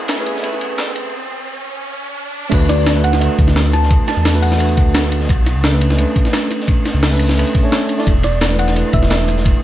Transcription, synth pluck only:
2.69 2.96 D5 medium
3.04 3.39 F#5 medium
3.73 3.94 A5 medium
4.08 4.29 A5 medium
4.42 4.69 F#5 loud
8.24 8.51 D5 loud
8.59 8.94 F#5 medium
8.94 9.15 E5 medium

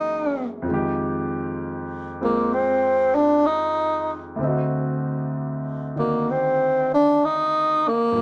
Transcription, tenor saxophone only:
0.00 0.48 D#4 medium
2.24 2.55 A#3 medium
2.53 3.16 C4 medium
3.15 3.48 D4 medium
3.46 4.24 D#4 medium
5.99 6.32 A#3 medium
6.30 6.92 C4 medium
6.94 7.26 D4 medium
7.25 7.89 D#4 medium
7.88 8.21 A#3 medium

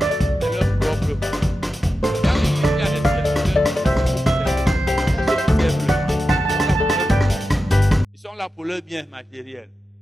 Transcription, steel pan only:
0.02 0.43 D5 medium
0.42 1.80 B4 medium
2.03 2.60 A4 medium
2.03 2.66 C5 medium
2.63 3.02 A4 medium
2.63 3.04 D5 medium
3.05 3.82 D5 medium
3.05 3.88 F5 loud
3.86 4.24 C5 medium
3.86 4.24 E5 medium
5.28 5.85 C5 medium
5.28 5.91 E5 medium
5.89 6.27 D5 medium
5.89 6.27 F#5 medium
6.29 6.37 F#5 medium
6.29 6.37 A5 medium
6.38 6.44 A5 medium
6.45 6.51 A5 medium
6.52 6.59 A5 medium
6.60 6.66 A5 medium
6.67 6.74 A5 medium
6.75 6.81 A5 medium
6.83 6.89 A5 medium
6.90 6.96 A5 medium
6.97 7.05 A5 medium
7.11 7.49 D5 medium
7.11 7.49 G5 medium

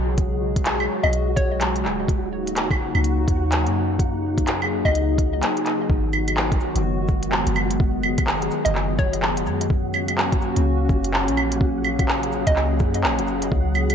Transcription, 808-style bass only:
0.00 0.88 B1 loud
1.04 1.86 B1 medium
1.85 2.93 D#1 medium
2.95 3.26 C#2 loud
3.28 3.67 D#2 medium
3.66 4.83 F#2 medium
4.85 5.42 C#2 medium
5.90 6.60 G#1 loud
6.75 7.45 F#1 loud
7.47 8.50 F#1 loud
8.66 9.48 F#1 loud
9.46 10.54 F#2 loud
10.56 10.88 C#2 loud
10.89 11.30 F#1 medium
11.28 12.45 A#1 medium
12.47 12.82 C#2 medium
12.80 13.05 F#2 loud
13.04 13.20 A#1 medium
13.19 13.50 F#1 medium
13.52 13.95 C#2 loud

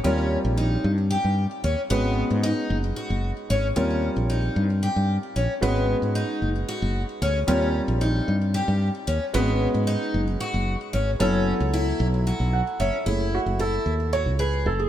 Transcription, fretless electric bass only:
0.05 0.36 D#2 medium
0.45 0.76 A#1 medium
0.84 1.16 G2 medium
1.25 1.45 G2 medium
1.64 1.75 D#2 medium
1.91 2.22 G#1 loud
2.31 2.51 G#2 medium
2.70 2.91 F#1 medium
3.10 3.31 F#1 medium
3.50 3.71 G#1 medium
3.77 4.08 D#2 medium
4.17 4.48 A#1 medium
4.56 4.88 G2 medium
4.96 5.17 G2 medium
5.36 5.46 A#1 medium
5.62 5.94 G#1 loud
6.02 6.23 G#2 medium
6.42 6.63 F#1 medium
6.82 7.03 F#1 medium
7.22 7.43 D2 medium
7.48 7.80 D#2 medium
7.88 8.20 A#1 medium
8.28 8.60 G2 medium
8.68 8.89 G2 medium
9.08 9.18 D#2 medium
9.35 9.66 G#1 loud
9.74 9.95 G#2 medium
10.14 10.35 F#1 medium
10.54 10.75 F#1 medium
10.94 11.15 G#1 medium
11.20 11.52 F#1 medium
11.60 11.92 C#2 medium
12.00 12.31 B1 loud
12.40 12.61 B1 medium
12.80 12.90 F#1 medium
13.06 13.38 F#1 medium
13.46 13.78 F#1 medium
13.86 14.27 D#2 medium
14.26 14.67 C#2 medium
14.66 14.87 F#1 medium

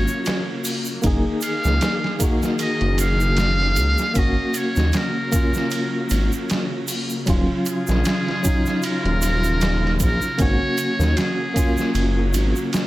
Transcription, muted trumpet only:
0.00 0.61 C#5 medium
1.44 2.17 F5 loud
2.62 2.97 D#5 loud
3.01 4.19 F5 loud
4.18 4.59 D#5 loud
4.57 4.99 C#5 loud
4.97 6.51 A#4 medium
7.70 8.81 G#4 medium
8.85 9.97 A#4 loud
10.03 10.38 A#4 loud
10.41 11.19 C#5 loud
11.18 12.34 G#4 medium

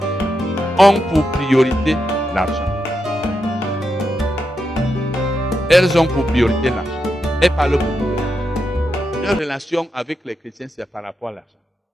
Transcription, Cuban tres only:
0.01 0.38 G4 medium
0.39 0.76 C5 medium
0.77 0.95 F4 medium
0.96 1.15 G#4 medium
1.15 1.52 C4 medium
1.53 1.72 F4 medium
1.72 2.09 C5 medium
2.09 2.47 D4 medium
2.48 2.85 G#4 medium
2.86 3.05 D5 medium
3.05 3.42 G#4 medium
3.43 3.80 D5 medium
3.82 4.00 G4 medium
4.01 4.19 B4 medium
4.19 4.56 D4 medium
4.57 4.76 G4 medium
4.76 5.13 D5 medium
5.14 5.51 C4 medium
5.53 5.89 G4 medium
5.91 6.09 C5 medium
6.09 6.46 G4 medium
6.47 6.84 D5 medium
6.86 7.04 F#4 medium
7.05 7.23 A4 medium
7.24 7.60 D4 medium
7.62 7.80 F#4 medium
7.80 8.17 D5 medium
8.18 8.55 D4 medium
8.56 8.93 B4 medium
8.94 9.13 D5 medium
9.13 9.39 B4 medium

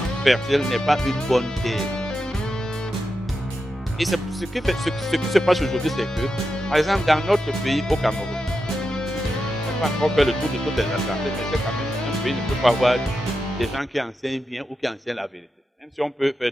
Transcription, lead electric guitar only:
0.03 0.57 C#4 medium
0.59 0.94 D4 medium
0.95 1.18 D4 medium
1.15 1.71 E4 medium
1.72 2.09 D4 medium
2.10 2.33 C4 medium
2.33 2.88 A3 medium
4.65 4.99 C#4 medium
5.02 5.82 C4 medium
5.83 7.00 C#4 medium
6.98 8.74 E4 medium
8.71 9.28 C4 medium
9.29 9.73 C#4 medium
9.73 9.85 B3 medium
9.85 10.43 D4 medium
10.43 10.79 E4 medium
10.81 11.21 E4 medium
11.21 11.32 D4 medium
11.38 11.57 D4 medium
11.60 11.95 C#4 medium
11.95 13.04 E4 medium

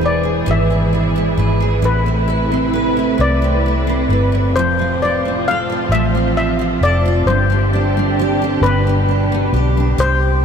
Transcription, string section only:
0.00 1.79 B2 medium
0.00 1.79 E3 medium
0.00 1.79 G#3 medium
0.00 4.49 E4 medium
0.00 1.79 G#4 medium
1.82 4.52 C3 medium
1.82 4.52 E3 medium
1.82 4.52 A3 medium
1.82 4.52 B4 medium
4.53 7.23 A2 medium
4.53 8.57 C3 medium
4.53 7.23 F3 medium
4.53 7.23 C4 medium
4.53 7.23 F4 medium
7.24 9.95 D3 medium
7.24 9.95 G3 medium
7.24 9.95 D4 medium
7.24 9.94 G4 medium
8.62 9.97 B2 medium

